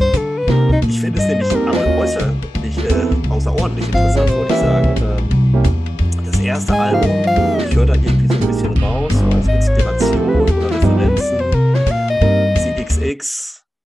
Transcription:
Already playing: upright bass G2
0.00 soprano saxophone C5, kick
0.13 upright bass D3, soprano saxophone A4, kick, hi-hat pedal, ride
0.38 soprano saxophone B4
0.47 upright bass C3, grand piano A#3 C4 D#4 G4, soprano saxophone A#4, kick, snare, ride
0.69 soprano saxophone D#4, kick
0.82 upright bass A#2, kick, hi-hat pedal, ride
1.16 upright bass G2, soprano saxophone D#5, kick, ride
1.41 soprano saxophone C5
1.50 upright bass F2, grand piano A#3 C4 D#4 G4, kick, hi-hat pedal, ride
1.55 soprano saxophone A#4
1.73 soprano saxophone D#5, snare, ride
1.85 upright bass D#2, grand piano A#3 C#4 F4 F#4
2.19 upright bass C#2, kick, hi-hat pedal, ride
2.42 muted upright bass stroke, ride
2.55 upright bass D2, kick, ride
2.77 snare
2.89 upright bass E2, grand piano B3 C4 E4 A4, kick, hi-hat pedal, ride
3.11 kick, ride
3.24 upright bass C#2, kick, ride
3.58 upright bass A#1, kick, hi-hat pedal, ride
3.80 snare
3.92 upright bass G#1, trombone F3, soprano saxophone F5, kick, ride
4.13 trombone C#3, soprano saxophone C#5, snare
4.27 upright bass A#1, trombone C3, soprano saxophone C5, kick, hi-hat pedal, ride
4.48 trombone E3, grand piano A#3 C#4 E4 G4, soprano saxophone E5, muted upright bass stroke, snare, ride
4.61 upright bass C2
4.84 kick, ride
4.96 upright bass A#1, kick, hi-hat pedal, ride
5.18 ride
5.31 upright bass C2, kick, ride
5.53 grand piano A#3 C#4 E4 G4
5.64 upright bass E2, kick, hi-hat pedal, ride
5.86 ride
5.99 upright bass F2, kick, ride
6.33 upright bass G2, kick, hi-hat pedal, ride
6.55 ride
6.68 upright bass G#2, trombone G#3, kick, ride
6.72 soprano saxophone G#5
6.90 trombone F3, grand piano G#3 A#3 D#4 G4
6.94 soprano saxophone F5
7.02 upright bass G2, trombone D#3, soprano saxophone D#5, kick, hi-hat pedal, ride
7.24 trombone F3, soprano saxophone F5, ride
7.36 upright bass F2, grand piano G#3 A#3 D#4 G4, kick, ride
7.58 snare
7.71 upright bass C#2, kick, hi-hat pedal, ride
7.94 ride
8.06 upright bass C2, snare
8.30 snare
8.40 upright bass A#1, grand piano G#3 A#3 D#4 G4, floor tom, hi-hat pedal
8.64 floor tom
8.75 upright bass F1, kick, crash
9.09 upright bass G1, kick, hi-hat pedal, ride
9.31 ride
9.44 upright bass G#1, kick
9.48 soprano saxophone D#5
9.67 soprano saxophone C#5
9.78 upright bass A#1, soprano saxophone C5, kick, hi-hat pedal, ride
10.00 grand piano F3 A3 C4 E4 G4, soprano saxophone A#4, snare, ride
10.13 upright bass D2, soprano saxophone A4, kick, ride
10.29 soprano saxophone B4
10.35 kick
10.40 soprano saxophone A4
10.47 upright bass E2, hi-hat pedal, ride
10.52 soprano saxophone G4
10.59 snare
10.69 soprano saxophone E4, snare, ride
10.82 upright bass G2, grand piano F3 B3 D4 D#4 G4, soprano saxophone D#4, kick, ride
10.97 soprano saxophone G4
11.04 kick
11.09 soprano saxophone B4
11.16 upright bass F2, kick, hi-hat pedal, ride
11.21 soprano saxophone D5
11.39 soprano saxophone C5, ride
11.52 upright bass C3, soprano saxophone A#4, kick, ride
11.74 soprano saxophone C#5, snare
11.86 upright bass A#2, kick, hi-hat pedal, ride
11.91 soprano saxophone F5
12.08 soprano saxophone D#5, ride
12.21 upright bass G2, grand piano G3 A#3 C4 D#4 A#4, kick, ride
12.55 upright bass E2, kick, hi-hat pedal, ride
12.76 muted upright bass stroke, ride
12.90 upright bass D#2, kick, ride

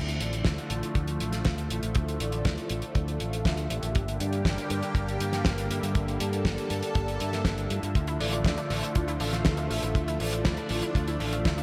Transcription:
Already playing: fingered electric bass D2, analog synth pad D3 F3 A3, analog polysynth A3 E4 F4 E5
0.08 closed hi-hat
0.20 fingered electric bass A1, analog polysynth A3 E4 F4 D5, closed hi-hat
0.33 closed hi-hat
0.45 fingered electric bass D2, kick, snare, closed hi-hat
0.58 closed hi-hat
0.70 fingered electric bass A1, analog polysynth A3 E4 F4 D5, closed hi-hat
0.83 closed hi-hat
0.95 fingered electric bass D2, kick, closed hi-hat
1.08 closed hi-hat
1.20 fingered electric bass A1, analog polysynth A3 F4 E5 F5, closed hi-hat
1.32 snare, closed hi-hat
1.45 fingered electric bass D2, kick, snare, closed hi-hat
1.58 closed hi-hat
1.70 fingered electric bass A1, analog polysynth A3 E4 F4 E5, closed hi-hat
1.83 fingered electric bass A1, closed hi-hat
1.95 fingered electric bass D2, kick, closed hi-hat
2.08 closed hi-hat
2.20 fingered electric bass A1, analog polysynth A3 E4 F4 D5, closed hi-hat
2.32 closed hi-hat
2.45 fingered electric bass D2, kick, snare, closed hi-hat
2.58 closed hi-hat
2.69 fingered electric bass A1, analog polysynth A3 E4 F4 D5, closed hi-hat
2.82 closed hi-hat
2.95 fingered electric bass D2, kick, closed hi-hat
3.08 closed hi-hat
3.20 fingered electric bass A1, analog polysynth A3 F4 E5 F5, closed hi-hat
3.33 closed hi-hat
3.45 fingered electric bass D2, kick, snare, closed hi-hat
3.57 closed hi-hat
3.70 fingered electric bass A1, analog polysynth A#3 D4 G4 E5, closed hi-hat
3.83 fingered electric bass A1, closed hi-hat
3.95 fingered electric bass G1, analog synth pad G3 A#3 G4, kick, closed hi-hat
4.08 closed hi-hat
4.20 fingered electric bass G2, analog polysynth A#3 D4 G4 D5, closed hi-hat
4.33 closed hi-hat
4.45 fingered electric bass G1, kick, snare, closed hi-hat
4.58 closed hi-hat
4.70 fingered electric bass G2, analog polysynth A#3 D4 G4 D5, closed hi-hat
4.83 closed hi-hat
4.95 fingered electric bass G1, kick, closed hi-hat
5.08 closed hi-hat
5.20 fingered electric bass G2, analog polysynth A#3 D4 G4 F5, closed hi-hat
5.33 snare, closed hi-hat
5.45 fingered electric bass G1, kick, snare, closed hi-hat
5.58 closed hi-hat
5.70 fingered electric bass G2, analog polysynth A#3 D4 G4 E5, closed hi-hat
5.83 fingered electric bass G2, closed hi-hat
5.95 fingered electric bass G1, analog synth pad A4, kick, closed hi-hat
6.08 closed hi-hat
6.20 fingered electric bass G2, analog polysynth A#3 D4 G4 D5, closed hi-hat
6.33 closed hi-hat
6.45 fingered electric bass G1, kick, snare, closed hi-hat
6.58 closed hi-hat
6.70 fingered electric bass G2, analog polysynth A#3 D4 G4 D5, closed hi-hat
6.83 closed hi-hat
6.95 fingered electric bass G1, kick, closed hi-hat
7.08 closed hi-hat
7.20 fingered electric bass G2, analog polysynth A#3 D4 G4 E5, closed hi-hat
7.33 snare, closed hi-hat
7.45 fingered electric bass G1, kick, snare, closed hi-hat
7.58 analog polysynth A#3 D4 G4 E5, closed hi-hat
7.70 fingered electric bass G2, analog polysynth A3 E4 F4 E5, closed hi-hat
7.83 fingered electric bass G2, closed hi-hat
7.95 fingered electric bass D2, analog synth pad F3 A3, synth arpeggio sound F4, kick, closed hi-hat
8.07 synth arpeggio sound E4, closed hi-hat
8.20 fingered electric bass A1, analog polysynth A3 E4 F4 D5, synth arpeggio sound D4, open hi-hat
8.33 synth arpeggio sound F4, closed hi-hat
8.45 fingered electric bass D2, synth arpeggio sound E4, kick, snare, closed hi-hat
8.57 synth arpeggio sound D4, closed hi-hat
8.70 fingered electric bass A1, analog polysynth A3 E4 F4 D5, synth arpeggio sound F4, open hi-hat
8.83 synth arpeggio sound E4, closed hi-hat
8.95 fingered electric bass D2, synth arpeggio sound F4, kick, closed hi-hat
9.08 synth arpeggio sound E4, closed hi-hat
9.20 fingered electric bass A1, analog polysynth A3 F4 E5 F5, synth arpeggio sound D4, open hi-hat
9.33 synth arpeggio sound F4, snare, closed hi-hat
9.45 fingered electric bass D2, synth arpeggio sound E4, kick, snare, closed hi-hat
9.57 synth arpeggio sound D4, closed hi-hat
9.70 fingered electric bass A1, analog polysynth A3 E4 F4 E5, synth arpeggio sound F4, open hi-hat
9.83 fingered electric bass A1, synth arpeggio sound E4, closed hi-hat
9.95 fingered electric bass D2, analog synth pad D4, synth arpeggio sound F4, kick, closed hi-hat
10.08 synth arpeggio sound E4, closed hi-hat
10.20 fingered electric bass A1, analog polysynth A3 E4 F4 D5, synth arpeggio sound D4, open hi-hat
10.33 synth arpeggio sound F4, closed hi-hat
10.45 fingered electric bass D2, synth arpeggio sound E4, kick, snare, closed hi-hat
10.57 synth arpeggio sound D4, closed hi-hat
10.69 fingered electric bass A1, analog polysynth A3 E4 F4 D5, synth arpeggio sound F4, open hi-hat
10.82 synth arpeggio sound E4, closed hi-hat
10.95 fingered electric bass D2, synth arpeggio sound F4, kick, closed hi-hat
11.08 synth arpeggio sound E4, closed hi-hat
11.20 fingered electric bass A1, analog polysynth A3 F4 E5 F5, synth arpeggio sound D4, open hi-hat
11.33 synth arpeggio sound F4, closed hi-hat
11.45 fingered electric bass D2, synth arpeggio sound E4, kick, snare, closed hi-hat
11.58 synth arpeggio sound D4, closed hi-hat

